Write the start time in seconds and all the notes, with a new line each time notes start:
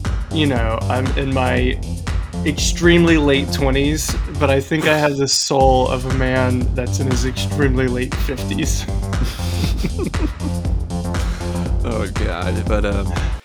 0.06 G1, kick, clap, closed hi-hat, cabasa
0.21 cabasa
0.31 G2, open hi-hat
0.45 closed hi-hat, cabasa
0.56 G1, kick, closed hi-hat, cabasa
0.70 closed hi-hat, cabasa
0.81 G2, open hi-hat
0.95 G2, closed hi-hat, cabasa
1.06 G1, kick, clap, closed hi-hat, cabasa
1.21 cabasa
1.32 F2, open hi-hat
1.46 F2, closed hi-hat, cabasa
1.57 F1, kick, closed hi-hat, cabasa
1.72 cabasa
1.83 F2, open hi-hat
1.97 F1, cabasa
2.07 F1, kick, clap, closed hi-hat, cabasa
2.23 cabasa
2.33 F2, open hi-hat
2.47 closed hi-hat, cabasa
2.58 F1, kick, closed hi-hat, cabasa
2.72 closed hi-hat, cabasa
2.83 F2, kick, open hi-hat
2.97 F2, closed hi-hat, cabasa
3.08 F1, kick, clap, closed hi-hat, cabasa
3.23 cabasa
3.34 F2, open hi-hat
3.48 F2, closed hi-hat, cabasa
3.59 F1, kick, closed hi-hat, cabasa
3.73 open hi-hat, cabasa
3.84 F2, kick, open hi-hat
3.98 F1, closed hi-hat, cabasa
4.09 F1, kick, clap, closed hi-hat, cabasa
4.24 cabasa
4.35 F2, open hi-hat
4.48 closed hi-hat, cabasa
5.60 G1, kick, closed hi-hat, crash, cabasa
5.74 closed hi-hat, cabasa
5.86 G2, open hi-hat
6.00 G1, closed hi-hat, cabasa
6.11 G1, kick, clap, closed hi-hat, cabasa
6.26 cabasa
6.36 G2, open hi-hat
6.50 closed hi-hat, cabasa
6.61 G1, kick, closed hi-hat, cabasa
6.76 cabasa
6.86 G2, open hi-hat
7.00 G2, closed hi-hat, cabasa
7.12 G1, kick, clap, closed hi-hat, cabasa
7.26 cabasa
7.37 G2, open hi-hat
7.51 G2, cabasa
7.62 G1, kick, closed hi-hat, cabasa
7.77 closed hi-hat, cabasa
7.88 G2, open hi-hat
8.01 G1, closed hi-hat, cabasa
8.13 G1, kick, clap, closed hi-hat, cabasa
8.28 cabasa
8.38 G2, open hi-hat
8.52 closed hi-hat, cabasa
8.63 G1, kick, closed hi-hat, cabasa
8.78 cabasa
8.88 G2, kick, open hi-hat
9.02 G2, closed hi-hat, cabasa
9.13 G1, kick, clap, closed hi-hat, cabasa
9.28 cabasa
9.39 F2, open hi-hat
9.52 F2, cabasa
9.64 F1, kick, closed hi-hat, cabasa
9.78 closed hi-hat, cabasa
9.89 F2, open hi-hat
10.03 F1, closed hi-hat, cabasa
10.14 F1, kick, clap, closed hi-hat, cabasa
10.29 cabasa
10.40 F2, open hi-hat
10.54 closed hi-hat, cabasa
10.65 F1, kick, closed hi-hat, cabasa
10.80 cabasa
10.90 F2, open hi-hat
11.04 F2, closed hi-hat, cabasa
11.15 F1, kick, clap, closed hi-hat, cabasa
11.30 cabasa
11.40 F2, open hi-hat
11.54 F2, cabasa
11.66 F1, kick, closed hi-hat, cabasa
11.80 closed hi-hat, cabasa
11.91 F2, open hi-hat
12.05 F1, closed hi-hat, cabasa
12.16 F1, kick, clap, closed hi-hat, cabasa
12.31 cabasa
12.42 F2, open hi-hat
12.56 closed hi-hat, cabasa
12.66 F1, kick, closed hi-hat, cabasa
12.82 cabasa
12.92 F2, kick, open hi-hat
13.05 F2, closed hi-hat, cabasa
13.17 F1, kick, clap, closed hi-hat, cabasa
13.32 cabasa